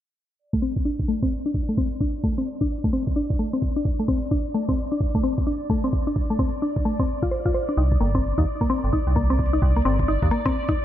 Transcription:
0.39 D5
0.53 A3, kick, closed hi-hat
0.62 C4
0.76 kick, closed hi-hat
0.85 D4
0.99 kick, closed hi-hat
1.08 A3
1.22 C4, kick, closed hi-hat
1.27 closed hi-hat
1.38 closed hi-hat
1.46 D4
1.54 kick
1.69 A3, closed hi-hat
1.77 C4, kick
2.00 D4, kick
2.15 closed hi-hat
2.24 A3, kick
2.38 C4, closed hi-hat
2.61 D4, kick, closed hi-hat
2.84 A3, kick, closed hi-hat
2.93 C4
3.07 kick
3.16 D4
3.30 kick, closed hi-hat
3.39 A3
3.53 C4, closed hi-hat
3.62 kick
3.76 D4, closed hi-hat
3.85 kick
3.99 A3, closed hi-hat
4.08 C4, kick
4.23 closed hi-hat
4.31 D4, kick
4.46 closed hi-hat
4.48 closed hi-hat
4.50 closed hi-hat
4.54 A3, closed hi-hat
4.62 closed hi-hat
4.65 C4, kick, closed hi-hat
4.69 closed hi-hat
4.92 D4, closed hi-hat
5.00 kick
5.15 A3, kick
5.23 C4
5.38 kick, closed hi-hat
5.47 D4
5.70 A3, kick
5.84 C4, closed hi-hat
5.93 kick
6.07 D4, closed hi-hat
6.16 kick
6.30 A3
6.39 C4, kick
6.53 closed hi-hat
6.62 D4
6.76 kick, closed hi-hat
6.85 A3
6.99 C4, kick, closed hi-hat
7.22 F4, kick, closed hi-hat
7.31 C5
7.46 F4, kick
7.54 C5
7.69 D4, closed hi-hat
7.77 C2 D#4
7.92 kick, closed hi-hat
8.00 G1 A#3
8.15 C4, kick, closed hi-hat
8.38 D#2 D#4, kick, closed hi-hat
8.61 A#3, kick, closed hi-hat
8.70 C4
8.84 G1
8.93 D#4, kick
9.07 C2, closed hi-hat
9.16 A#3, kick
9.30 C4
9.39 kick
9.46 closed hi-hat
9.53 D#4
9.62 C2, kick
9.76 A#3, closed hi-hat
9.82 G1 C4, closed hi-hat
9.90 closed hi-hat
9.99 kick, closed hi-hat
10.08 D#4
10.22 D#2, kick
10.31 A#3, closed hi-hat
10.46 C4, kick, closed hi-hat
10.69 D#4, kick, closed hi-hat

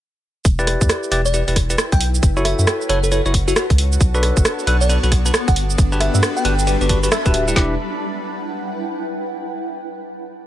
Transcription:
0.45 E1 E4, kick, closed hi-hat, shaker
0.59 E4 G4 B4 D5, shaker
0.67 cross-stick, open hi-hat
0.81 E2, kick, shaker
0.89 cross-stick, closed hi-hat, shaker
0.97 B4
1.03 shaker
1.12 E1 E4 G4 B4 D5, open hi-hat
1.25 D5 G5, closed hi-hat, shaker
1.34 E4 G4 B4 D5, closed hi-hat, shaker
1.48 E1 E4 G4 B4 D5, open hi-hat, shaker
1.56 kick, cross-stick, open hi-hat
1.70 E4 G4 B4 D5, closed hi-hat, shaker
1.78 cross-stick, closed hi-hat, shaker
1.92 B1 G5, kick, closed hi-hat, shaker
2.01 open hi-hat
2.15 shaker
2.23 F#1 F#4, kick, closed hi-hat, shaker
2.37 E4 F#4 A4 C#5, shaker
2.44 C#5 E5 F#5, cross-stick, open hi-hat
2.59 F#2 E5, shaker
2.67 cross-stick, closed hi-hat, shaker
2.81 shaker
2.89 F#1 E4 F#4 A4 C#5, open hi-hat
3.03 A4 A5, closed hi-hat, shaker
3.12 E4 F#4 A4 C#5, closed hi-hat, shaker
3.26 F#1 E4 F#4 A4 C#5, closed hi-hat, shaker
3.34 kick, open hi-hat
3.48 E4 F#4 A4 C#5, closed hi-hat, shaker
3.56 F#4, cross-stick, closed hi-hat, shaker
3.70 C#2, kick, closed hi-hat, shaker
3.78 open hi-hat
3.92 shaker
4.00 B1 B3 D4 A4 C#5, kick, closed hi-hat, shaker
4.15 D4 F#4 A4 B4, shaker
4.23 cross-stick, open hi-hat
4.37 F#1, kick, shaker
4.45 cross-stick, closed hi-hat, shaker
4.59 shaker
4.67 B1 D4 F#4 A4 B4, open hi-hat
4.72 D4
4.81 D5, closed hi-hat, shaker
4.89 D4 F#4 A4 B4, closed hi-hat, shaker
5.03 B1 D4 F#4 A4 B4, open hi-hat, shaker
5.12 kick, cross-stick, open hi-hat
5.26 D4 F#4 A4 B4, closed hi-hat, shaker
5.34 cross-stick, closed hi-hat, shaker
5.48 G1 F#5, kick, closed hi-hat, shaker
5.56 G3 A4 B4, open hi-hat
5.70 shaker
5.78 G1 A5, kick, closed hi-hat, shaker
5.84 B5
5.92 D4 F#4 G4 B4, shaker
6.01 E5, cross-stick, open hi-hat
6.14 G2 E5, shaker
6.23 cross-stick, closed hi-hat, shaker
6.37 G5, shaker
6.45 G1 D4 F#4 G4 B4, open hi-hat
6.59 closed hi-hat, shaker
6.67 D4 F#4 G4 B4, closed hi-hat, shaker
6.81 G1 D4 F#4 G4 B4, closed hi-hat, shaker
6.89 D4 F#4 G4 B4, kick, open hi-hat
7.03 D4 F#4 G4 B4, closed hi-hat, shaker
7.12 E5, cross-stick, closed hi-hat, shaker
7.26 D1 D4 F#4 G4 B4, kick, closed hi-hat, shaker
7.34 open hi-hat
7.48 E4 G4 B4 D5, shaker
7.56 E1 D4 E4 G4 B4, kick, snare
7.64 B4
7.72 F#5
7.77 G5

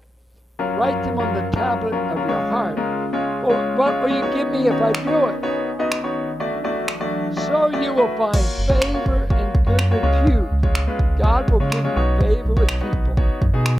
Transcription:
0.59 F#2 F3 F#3 C#4 F4 A#4
0.83 F#3 C#4 F4 A#4
1.19 F#3 C#4 F4 A#4
1.56 F#3 C#4 F4 A#4
1.92 F#3 C#4 F4 A#4
2.16 F#3 C#4 F4 A#4
2.28 C#3 G#3 C#4 F4 C#5
2.77 G#3 C#4 F4 A#4
3.13 G#3 C#4 F4 C#5
3.49 G#3 C#4 F4 C#5
3.86 G#3 C#4 F4 C#5
4.10 G#3 C#4 F4 C#5
4.22 D#3 B3 C#4 D#4 F#4 C#5
4.70 B3 D#4 F#4 C#5
4.95 finger snap
5.07 B3 D#4 F#4 C#5
5.43 B3 D#4 F#4 C#5
5.79 B3 D#4 F#4 D#5
5.92 finger snap
6.03 B3 D#4 F#4 C#5
6.40 E3 F#3 A3 D4 E4 F#4 D5
6.64 A3 E4 F#4 D5
6.88 finger snap
7.00 A3 E4 F#4 D5
7.37 A3 E4 F#4 D5
7.73 A3 E4 F#4 D5
7.97 A3 E4 F#4 B4
8.34 A#3 F4 F#4 C#5, kick, crash
8.58 F#1
8.69 A#3 F4 F#4 C#5, kick
8.82 finger snap
8.94 A#3 F4 F#4 C#5
9.06 F#1, kick
9.30 A#3 F4 F#4 C#5, kick
9.55 C#2, kick
9.66 F#2 A#3 F4 F#4 C#5
9.79 finger snap
9.91 A#3 F4 F#4 C#5
10.03 C#2 G#3 C#4 F4 C#5
10.27 kick
10.51 C#2
10.63 G#3 C#4 F4 C#5, kick
10.75 finger snap
10.87 G#3 C#4 F4 B4
10.99 C#2, kick
11.24 G#3 C#4 F4 C#5, kick
11.48 G#1, kick
11.60 C#3 G#3 C#4 F4 C#5
11.72 finger snap
11.84 G#3 C#4 F4 C#5
11.96 B1 B3 D#4 F#4 C#5
12.21 kick
12.45 B1
12.57 B3 D#4 F#4 C#5, kick
12.69 finger snap
12.81 B3 D#4 F#4 B4
12.93 B1, kick
13.17 B3 D#4 F#4 C#5, kick
13.42 F#2, kick
13.53 B2 B3 D#4 F#4 G#4
13.66 finger snap

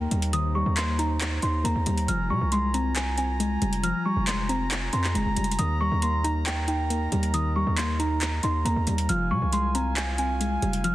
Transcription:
Already playing: A#3 D#4 A#4 G5 A#5, downlifter
0.11 D#2 G3, closed hi-hat
0.22 closed hi-hat
0.33 D#3 C5 D#6, closed hi-hat
0.55 G3 C#6
0.66 D#2
0.77 A#3 C6, clap, closed hi-hat
0.99 D#4 A#5, closed hi-hat
1.21 clap, closed hi-hat
1.42 D#2 D#4 C6, closed hi-hat
1.64 D#2 A#3 A#5, closed hi-hat
1.76 D#2
1.86 D#2 G3, closed hi-hat, open hi-hat
1.98 closed hi-hat
2.08 F1 F3 F4 G#5 F6, closed hi-hat
2.30 C3 G3 C#6
2.41 C2
2.52 G#3 C6, closed hi-hat
2.74 C4 A#5, closed hi-hat
2.96 G#5, clap, closed hi-hat
3.18 C4 G#5, closed hi-hat
3.40 G#3, closed hi-hat
3.62 F1 G3, closed hi-hat
3.73 closed hi-hat
3.83 F3 F6, closed hi-hat
4.05 G3 C#6
4.16 F1
4.27 G#3 C6, clap, closed hi-hat
4.49 C4 A#5, closed hi-hat
4.71 clap, closed hi-hat
4.93 F2 C4 C6, closed hi-hat
5.04 clap
5.14 F1 G#3 A#5, closed hi-hat
5.26 F1
5.36 F1 G3, closed hi-hat, open hi-hat
5.44 closed hi-hat
5.51 closed hi-hat
5.59 D#2 D#3 D#4 A#4 D#6, closed hi-hat
5.81 G3 C#6
5.92 D#2
6.02 A#3 C6, closed hi-hat
6.24 D#4 A#5, closed hi-hat
6.46 G5, clap, closed hi-hat
6.68 D#4 G5, closed hi-hat
6.90 A#3, closed hi-hat
7.12 D#2 G3, closed hi-hat
7.23 closed hi-hat
7.34 D#3 D#6, closed hi-hat
7.56 G3 C#6
7.67 D#2
7.77 A#3 C6, clap, closed hi-hat
7.99 D#4 A#5, closed hi-hat
8.21 clap, closed hi-hat
8.43 D#2 D#4 C6, closed hi-hat
8.65 D#2 A#3 A#5, closed hi-hat
8.76 D#2
8.87 D#2 G3, closed hi-hat, open hi-hat
8.98 closed hi-hat
9.09 F1 F3 F4 F5 G#5 F6, closed hi-hat
9.31 C3 G3 C#6
9.42 C2
9.53 G#3 C6, closed hi-hat
9.75 C4 A#5, closed hi-hat
9.96 G#5, clap, closed hi-hat
10.18 C4 G#5, closed hi-hat
10.40 G#3, closed hi-hat
10.62 F1 G3, closed hi-hat
10.73 closed hi-hat
10.84 F3 F6, closed hi-hat

